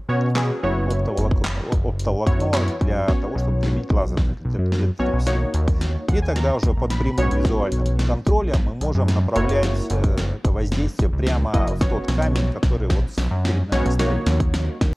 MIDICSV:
0, 0, Header, 1, 4, 480
1, 0, Start_track
1, 0, Key_signature, 5, "major"
1, 0, Tempo, 545455
1, 795, Time_signature, 4, 2, 24, 8
1, 13140, End_track
2, 0, Start_track
2, 0, Title_t, "Synth keys"
2, 0, Program_c, 0, 88
2, 75, Note_on_c, 0, 59, 80
2, 76, Note_on_c, 0, 61, 81
2, 78, Note_on_c, 0, 66, 78
2, 80, Note_on_c, 0, 73, 92
2, 247, Note_off_c, 0, 59, 0
2, 248, Note_off_c, 0, 61, 0
2, 248, Note_off_c, 0, 66, 0
2, 250, Note_off_c, 0, 73, 0
2, 315, Note_on_c, 0, 59, 72
2, 316, Note_on_c, 0, 61, 67
2, 317, Note_on_c, 0, 66, 67
2, 319, Note_on_c, 0, 68, 82
2, 543, Note_off_c, 0, 59, 0
2, 545, Note_off_c, 0, 66, 0
2, 553, Note_on_c, 0, 59, 86
2, 554, Note_on_c, 0, 64, 82
2, 555, Note_off_c, 0, 61, 0
2, 556, Note_on_c, 0, 66, 80
2, 557, Note_off_c, 0, 68, 0
2, 558, Note_on_c, 0, 73, 93
2, 1322, Note_off_c, 0, 59, 0
2, 1322, Note_off_c, 0, 64, 0
2, 1323, Note_off_c, 0, 66, 0
2, 1324, Note_off_c, 0, 73, 0
2, 1991, Note_on_c, 0, 59, 78
2, 1993, Note_on_c, 0, 64, 76
2, 1994, Note_on_c, 0, 66, 77
2, 1996, Note_on_c, 0, 73, 93
2, 2165, Note_off_c, 0, 59, 0
2, 2166, Note_off_c, 0, 64, 0
2, 2166, Note_off_c, 0, 66, 0
2, 2167, Note_off_c, 0, 73, 0
2, 2231, Note_on_c, 0, 59, 71
2, 2233, Note_on_c, 0, 64, 68
2, 2235, Note_on_c, 0, 66, 66
2, 2235, Note_on_c, 0, 73, 79
2, 2577, Note_off_c, 0, 59, 0
2, 2578, Note_off_c, 0, 64, 0
2, 2579, Note_off_c, 0, 66, 0
2, 2579, Note_off_c, 0, 73, 0
2, 2711, Note_on_c, 0, 59, 77
2, 2713, Note_on_c, 0, 61, 70
2, 2715, Note_on_c, 0, 66, 69
2, 2716, Note_on_c, 0, 73, 83
2, 3401, Note_off_c, 0, 59, 0
2, 3402, Note_off_c, 0, 61, 0
2, 3403, Note_off_c, 0, 66, 0
2, 3404, Note_off_c, 0, 73, 0
2, 4390, Note_on_c, 0, 59, 79
2, 4392, Note_on_c, 0, 61, 76
2, 4394, Note_on_c, 0, 66, 76
2, 4394, Note_on_c, 0, 73, 93
2, 4564, Note_off_c, 0, 59, 0
2, 4566, Note_off_c, 0, 61, 0
2, 4567, Note_off_c, 0, 66, 0
2, 4567, Note_off_c, 0, 73, 0
2, 4630, Note_on_c, 0, 58, 77
2, 4632, Note_on_c, 0, 63, 70
2, 4633, Note_on_c, 0, 66, 69
2, 4635, Note_on_c, 0, 73, 86
2, 5320, Note_off_c, 0, 58, 0
2, 5322, Note_off_c, 0, 63, 0
2, 5322, Note_off_c, 0, 66, 0
2, 5323, Note_off_c, 0, 73, 0
2, 5353, Note_on_c, 0, 78, 70
2, 5466, Note_off_c, 0, 78, 0
2, 5475, Note_on_c, 0, 80, 71
2, 5587, Note_off_c, 0, 80, 0
2, 5594, Note_on_c, 0, 82, 77
2, 6041, Note_off_c, 0, 82, 0
2, 6076, Note_on_c, 0, 83, 72
2, 6314, Note_on_c, 0, 59, 88
2, 6316, Note_on_c, 0, 61, 81
2, 6317, Note_on_c, 0, 66, 84
2, 6319, Note_on_c, 0, 73, 99
2, 6522, Note_off_c, 0, 83, 0
2, 7082, Note_off_c, 0, 59, 0
2, 7083, Note_off_c, 0, 61, 0
2, 7084, Note_off_c, 0, 66, 0
2, 7085, Note_off_c, 0, 73, 0
2, 8230, Note_on_c, 0, 58, 91
2, 8231, Note_on_c, 0, 64, 82
2, 8234, Note_on_c, 0, 66, 80
2, 8235, Note_on_c, 0, 73, 94
2, 9000, Note_off_c, 0, 58, 0
2, 9001, Note_off_c, 0, 64, 0
2, 9002, Note_off_c, 0, 66, 0
2, 9003, Note_off_c, 0, 73, 0
2, 10153, Note_on_c, 0, 58, 82
2, 10153, Note_on_c, 0, 64, 77
2, 10155, Note_on_c, 0, 66, 77
2, 10157, Note_on_c, 0, 75, 89
2, 10326, Note_off_c, 0, 58, 0
2, 10326, Note_off_c, 0, 64, 0
2, 10327, Note_off_c, 0, 66, 0
2, 10328, Note_off_c, 0, 75, 0
2, 10391, Note_on_c, 0, 59, 80
2, 10393, Note_on_c, 0, 61, 71
2, 10394, Note_on_c, 0, 66, 73
2, 10396, Note_on_c, 0, 73, 87
2, 11081, Note_off_c, 0, 59, 0
2, 11082, Note_off_c, 0, 61, 0
2, 11083, Note_off_c, 0, 66, 0
2, 11084, Note_off_c, 0, 73, 0
2, 12073, Note_on_c, 0, 59, 87
2, 12073, Note_on_c, 0, 61, 80
2, 12075, Note_on_c, 0, 66, 81
2, 12076, Note_on_c, 0, 73, 96
2, 12246, Note_off_c, 0, 59, 0
2, 12246, Note_off_c, 0, 61, 0
2, 12247, Note_off_c, 0, 66, 0
2, 12247, Note_off_c, 0, 73, 0
2, 12312, Note_on_c, 0, 58, 79
2, 12316, Note_on_c, 0, 63, 75
2, 12316, Note_on_c, 0, 66, 76
2, 12318, Note_on_c, 0, 73, 88
2, 13002, Note_off_c, 0, 58, 0
2, 13003, Note_off_c, 0, 63, 0
2, 13003, Note_off_c, 0, 66, 0
2, 13004, Note_off_c, 0, 73, 0
2, 13140, End_track
3, 0, Start_track
3, 0, Title_t, "Analog synth bass"
3, 0, Program_c, 1, 38
3, 76, Note_on_c, 1, 47, 88
3, 450, Note_off_c, 1, 47, 0
3, 557, Note_on_c, 1, 30, 100
3, 931, Note_off_c, 1, 30, 0
3, 1035, Note_on_c, 1, 30, 90
3, 1410, Note_off_c, 1, 30, 0
3, 1514, Note_on_c, 1, 30, 93
3, 1890, Note_off_c, 1, 30, 0
3, 1993, Note_on_c, 1, 42, 90
3, 2369, Note_off_c, 1, 42, 0
3, 2474, Note_on_c, 1, 42, 96
3, 2662, Note_off_c, 1, 42, 0
3, 2952, Note_on_c, 1, 35, 95
3, 3328, Note_off_c, 1, 35, 0
3, 3433, Note_on_c, 1, 35, 90
3, 3809, Note_off_c, 1, 35, 0
3, 3914, Note_on_c, 1, 35, 85
3, 4008, Note_off_c, 1, 35, 0
3, 4034, Note_on_c, 1, 42, 90
3, 4316, Note_off_c, 1, 42, 0
3, 4393, Note_on_c, 1, 35, 86
3, 4488, Note_off_c, 1, 35, 0
3, 4515, Note_on_c, 1, 35, 80
3, 4796, Note_off_c, 1, 35, 0
3, 4876, Note_on_c, 1, 39, 98
3, 5251, Note_off_c, 1, 39, 0
3, 5355, Note_on_c, 1, 39, 94
3, 5730, Note_off_c, 1, 39, 0
3, 5833, Note_on_c, 1, 39, 90
3, 5928, Note_off_c, 1, 39, 0
3, 5954, Note_on_c, 1, 34, 90
3, 6236, Note_off_c, 1, 34, 0
3, 6315, Note_on_c, 1, 35, 91
3, 6409, Note_off_c, 1, 35, 0
3, 6435, Note_on_c, 1, 35, 86
3, 6716, Note_off_c, 1, 35, 0
3, 6794, Note_on_c, 1, 35, 98
3, 7169, Note_off_c, 1, 35, 0
3, 7274, Note_on_c, 1, 35, 90
3, 7649, Note_off_c, 1, 35, 0
3, 7753, Note_on_c, 1, 35, 91
3, 7848, Note_off_c, 1, 35, 0
3, 7873, Note_on_c, 1, 42, 91
3, 8155, Note_off_c, 1, 42, 0
3, 8234, Note_on_c, 1, 30, 91
3, 8328, Note_off_c, 1, 30, 0
3, 8352, Note_on_c, 1, 30, 87
3, 8635, Note_off_c, 1, 30, 0
3, 8714, Note_on_c, 1, 30, 102
3, 9089, Note_off_c, 1, 30, 0
3, 9194, Note_on_c, 1, 30, 93
3, 9570, Note_off_c, 1, 30, 0
3, 9673, Note_on_c, 1, 30, 95
3, 9767, Note_off_c, 1, 30, 0
3, 9792, Note_on_c, 1, 37, 86
3, 10075, Note_off_c, 1, 37, 0
3, 10155, Note_on_c, 1, 30, 88
3, 10249, Note_off_c, 1, 30, 0
3, 10272, Note_on_c, 1, 30, 83
3, 10554, Note_off_c, 1, 30, 0
3, 10632, Note_on_c, 1, 35, 96
3, 11008, Note_off_c, 1, 35, 0
3, 11113, Note_on_c, 1, 35, 93
3, 11489, Note_off_c, 1, 35, 0
3, 11593, Note_on_c, 1, 35, 93
3, 11687, Note_off_c, 1, 35, 0
3, 11711, Note_on_c, 1, 42, 86
3, 11994, Note_off_c, 1, 42, 0
3, 12073, Note_on_c, 1, 35, 90
3, 12167, Note_off_c, 1, 35, 0
3, 12193, Note_on_c, 1, 35, 87
3, 12475, Note_off_c, 1, 35, 0
3, 12553, Note_on_c, 1, 39, 102
3, 12929, Note_off_c, 1, 39, 0
3, 13035, Note_on_c, 1, 39, 97
3, 13140, Note_off_c, 1, 39, 0
3, 13140, End_track
4, 0, Start_track
4, 0, Title_t, "Drums"
4, 311, Note_on_c, 9, 38, 82
4, 317, Note_on_c, 9, 39, 111
4, 399, Note_off_c, 9, 38, 0
4, 405, Note_off_c, 9, 39, 0
4, 795, Note_on_c, 9, 42, 85
4, 883, Note_off_c, 9, 42, 0
4, 1033, Note_on_c, 9, 42, 71
4, 1121, Note_off_c, 9, 42, 0
4, 1155, Note_on_c, 9, 36, 88
4, 1243, Note_off_c, 9, 36, 0
4, 1268, Note_on_c, 9, 38, 83
4, 1273, Note_on_c, 9, 42, 95
4, 1274, Note_on_c, 9, 39, 109
4, 1356, Note_off_c, 9, 38, 0
4, 1361, Note_off_c, 9, 42, 0
4, 1362, Note_off_c, 9, 39, 0
4, 1515, Note_on_c, 9, 36, 97
4, 1516, Note_on_c, 9, 42, 66
4, 1603, Note_off_c, 9, 36, 0
4, 1604, Note_off_c, 9, 42, 0
4, 1754, Note_on_c, 9, 42, 84
4, 1842, Note_off_c, 9, 42, 0
4, 1993, Note_on_c, 9, 36, 94
4, 1996, Note_on_c, 9, 42, 66
4, 2081, Note_off_c, 9, 36, 0
4, 2084, Note_off_c, 9, 42, 0
4, 2114, Note_on_c, 9, 42, 53
4, 2202, Note_off_c, 9, 42, 0
4, 2230, Note_on_c, 9, 38, 85
4, 2234, Note_on_c, 9, 42, 90
4, 2236, Note_on_c, 9, 39, 106
4, 2318, Note_off_c, 9, 38, 0
4, 2322, Note_off_c, 9, 42, 0
4, 2324, Note_off_c, 9, 39, 0
4, 2357, Note_on_c, 9, 42, 47
4, 2445, Note_off_c, 9, 42, 0
4, 2473, Note_on_c, 9, 42, 65
4, 2474, Note_on_c, 9, 36, 95
4, 2561, Note_off_c, 9, 42, 0
4, 2562, Note_off_c, 9, 36, 0
4, 2714, Note_on_c, 9, 36, 109
4, 2714, Note_on_c, 9, 38, 52
4, 2802, Note_off_c, 9, 36, 0
4, 2802, Note_off_c, 9, 38, 0
4, 3194, Note_on_c, 9, 38, 53
4, 3282, Note_off_c, 9, 38, 0
4, 3434, Note_on_c, 9, 36, 98
4, 3522, Note_off_c, 9, 36, 0
4, 3673, Note_on_c, 9, 36, 86
4, 3674, Note_on_c, 9, 38, 57
4, 3761, Note_off_c, 9, 36, 0
4, 3762, Note_off_c, 9, 38, 0
4, 4154, Note_on_c, 9, 38, 57
4, 4242, Note_off_c, 9, 38, 0
4, 4635, Note_on_c, 9, 38, 57
4, 4635, Note_on_c, 9, 42, 85
4, 4723, Note_off_c, 9, 38, 0
4, 4723, Note_off_c, 9, 42, 0
4, 4873, Note_on_c, 9, 42, 69
4, 4961, Note_off_c, 9, 42, 0
4, 4995, Note_on_c, 9, 36, 92
4, 4996, Note_on_c, 9, 42, 51
4, 5083, Note_off_c, 9, 36, 0
4, 5084, Note_off_c, 9, 42, 0
4, 5114, Note_on_c, 9, 38, 63
4, 5114, Note_on_c, 9, 42, 101
4, 5202, Note_off_c, 9, 38, 0
4, 5202, Note_off_c, 9, 42, 0
4, 5355, Note_on_c, 9, 36, 98
4, 5357, Note_on_c, 9, 42, 62
4, 5443, Note_off_c, 9, 36, 0
4, 5445, Note_off_c, 9, 42, 0
4, 5595, Note_on_c, 9, 42, 84
4, 5596, Note_on_c, 9, 38, 62
4, 5683, Note_off_c, 9, 42, 0
4, 5684, Note_off_c, 9, 38, 0
4, 5834, Note_on_c, 9, 36, 94
4, 5835, Note_on_c, 9, 42, 65
4, 5922, Note_off_c, 9, 36, 0
4, 5923, Note_off_c, 9, 42, 0
4, 6075, Note_on_c, 9, 38, 64
4, 6075, Note_on_c, 9, 42, 88
4, 6163, Note_off_c, 9, 38, 0
4, 6163, Note_off_c, 9, 42, 0
4, 6315, Note_on_c, 9, 42, 69
4, 6403, Note_off_c, 9, 42, 0
4, 6434, Note_on_c, 9, 42, 46
4, 6522, Note_off_c, 9, 42, 0
4, 6555, Note_on_c, 9, 36, 115
4, 6555, Note_on_c, 9, 38, 66
4, 6555, Note_on_c, 9, 42, 85
4, 6643, Note_off_c, 9, 36, 0
4, 6643, Note_off_c, 9, 38, 0
4, 6643, Note_off_c, 9, 42, 0
4, 6793, Note_on_c, 9, 42, 71
4, 6881, Note_off_c, 9, 42, 0
4, 6916, Note_on_c, 9, 42, 51
4, 7004, Note_off_c, 9, 42, 0
4, 7033, Note_on_c, 9, 38, 71
4, 7033, Note_on_c, 9, 42, 102
4, 7121, Note_off_c, 9, 38, 0
4, 7121, Note_off_c, 9, 42, 0
4, 7274, Note_on_c, 9, 36, 97
4, 7274, Note_on_c, 9, 42, 66
4, 7362, Note_off_c, 9, 36, 0
4, 7362, Note_off_c, 9, 42, 0
4, 7512, Note_on_c, 9, 36, 93
4, 7513, Note_on_c, 9, 42, 86
4, 7514, Note_on_c, 9, 38, 74
4, 7600, Note_off_c, 9, 36, 0
4, 7601, Note_off_c, 9, 42, 0
4, 7602, Note_off_c, 9, 38, 0
4, 7755, Note_on_c, 9, 42, 64
4, 7843, Note_off_c, 9, 42, 0
4, 7994, Note_on_c, 9, 38, 72
4, 7994, Note_on_c, 9, 42, 95
4, 8082, Note_off_c, 9, 38, 0
4, 8082, Note_off_c, 9, 42, 0
4, 8234, Note_on_c, 9, 42, 66
4, 8322, Note_off_c, 9, 42, 0
4, 8352, Note_on_c, 9, 42, 46
4, 8440, Note_off_c, 9, 42, 0
4, 8475, Note_on_c, 9, 38, 79
4, 8475, Note_on_c, 9, 42, 91
4, 8563, Note_off_c, 9, 38, 0
4, 8563, Note_off_c, 9, 42, 0
4, 8710, Note_on_c, 9, 42, 73
4, 8798, Note_off_c, 9, 42, 0
4, 8833, Note_on_c, 9, 42, 51
4, 8834, Note_on_c, 9, 36, 93
4, 8921, Note_off_c, 9, 42, 0
4, 8922, Note_off_c, 9, 36, 0
4, 8955, Note_on_c, 9, 38, 77
4, 8955, Note_on_c, 9, 42, 96
4, 9043, Note_off_c, 9, 38, 0
4, 9043, Note_off_c, 9, 42, 0
4, 9194, Note_on_c, 9, 36, 97
4, 9196, Note_on_c, 9, 42, 68
4, 9282, Note_off_c, 9, 36, 0
4, 9284, Note_off_c, 9, 42, 0
4, 9434, Note_on_c, 9, 42, 86
4, 9435, Note_on_c, 9, 38, 79
4, 9522, Note_off_c, 9, 42, 0
4, 9523, Note_off_c, 9, 38, 0
4, 9673, Note_on_c, 9, 36, 94
4, 9676, Note_on_c, 9, 42, 63
4, 9761, Note_off_c, 9, 36, 0
4, 9764, Note_off_c, 9, 42, 0
4, 9915, Note_on_c, 9, 38, 80
4, 9915, Note_on_c, 9, 42, 91
4, 10003, Note_off_c, 9, 38, 0
4, 10003, Note_off_c, 9, 42, 0
4, 10154, Note_on_c, 9, 36, 98
4, 10156, Note_on_c, 9, 42, 69
4, 10242, Note_off_c, 9, 36, 0
4, 10244, Note_off_c, 9, 42, 0
4, 10274, Note_on_c, 9, 42, 49
4, 10362, Note_off_c, 9, 42, 0
4, 10394, Note_on_c, 9, 36, 118
4, 10394, Note_on_c, 9, 38, 85
4, 10394, Note_on_c, 9, 42, 90
4, 10482, Note_off_c, 9, 36, 0
4, 10482, Note_off_c, 9, 38, 0
4, 10482, Note_off_c, 9, 42, 0
4, 10632, Note_on_c, 9, 42, 70
4, 10634, Note_on_c, 9, 38, 87
4, 10720, Note_off_c, 9, 42, 0
4, 10722, Note_off_c, 9, 38, 0
4, 10756, Note_on_c, 9, 42, 54
4, 10844, Note_off_c, 9, 42, 0
4, 10873, Note_on_c, 9, 42, 101
4, 10874, Note_on_c, 9, 38, 87
4, 10961, Note_off_c, 9, 42, 0
4, 10962, Note_off_c, 9, 38, 0
4, 11114, Note_on_c, 9, 36, 95
4, 11114, Note_on_c, 9, 38, 89
4, 11115, Note_on_c, 9, 42, 64
4, 11202, Note_off_c, 9, 36, 0
4, 11202, Note_off_c, 9, 38, 0
4, 11203, Note_off_c, 9, 42, 0
4, 11352, Note_on_c, 9, 36, 90
4, 11354, Note_on_c, 9, 38, 89
4, 11354, Note_on_c, 9, 42, 86
4, 11440, Note_off_c, 9, 36, 0
4, 11442, Note_off_c, 9, 38, 0
4, 11442, Note_off_c, 9, 42, 0
4, 11596, Note_on_c, 9, 38, 89
4, 11597, Note_on_c, 9, 42, 65
4, 11684, Note_off_c, 9, 38, 0
4, 11685, Note_off_c, 9, 42, 0
4, 11836, Note_on_c, 9, 38, 84
4, 11836, Note_on_c, 9, 42, 91
4, 11924, Note_off_c, 9, 38, 0
4, 11924, Note_off_c, 9, 42, 0
4, 12075, Note_on_c, 9, 38, 90
4, 12075, Note_on_c, 9, 42, 66
4, 12163, Note_off_c, 9, 38, 0
4, 12163, Note_off_c, 9, 42, 0
4, 12193, Note_on_c, 9, 42, 49
4, 12281, Note_off_c, 9, 42, 0
4, 12314, Note_on_c, 9, 38, 92
4, 12314, Note_on_c, 9, 42, 89
4, 12402, Note_off_c, 9, 38, 0
4, 12402, Note_off_c, 9, 42, 0
4, 12553, Note_on_c, 9, 42, 74
4, 12555, Note_on_c, 9, 38, 98
4, 12641, Note_off_c, 9, 42, 0
4, 12643, Note_off_c, 9, 38, 0
4, 12675, Note_on_c, 9, 36, 91
4, 12675, Note_on_c, 9, 42, 54
4, 12763, Note_off_c, 9, 36, 0
4, 12763, Note_off_c, 9, 42, 0
4, 12795, Note_on_c, 9, 38, 94
4, 12795, Note_on_c, 9, 42, 101
4, 12883, Note_off_c, 9, 38, 0
4, 12883, Note_off_c, 9, 42, 0
4, 13035, Note_on_c, 9, 36, 106
4, 13035, Note_on_c, 9, 38, 95
4, 13037, Note_on_c, 9, 42, 70
4, 13123, Note_off_c, 9, 36, 0
4, 13123, Note_off_c, 9, 38, 0
4, 13125, Note_off_c, 9, 42, 0
4, 13140, End_track
0, 0, End_of_file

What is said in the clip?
оптоволокно, оптоволокно для того, чтобы применить лазерную литотрепсию. И тогда уже под прямым визуальным контролем мы можем направлять э, это воздействие прямо в тот камень, который вот перед нами стоит,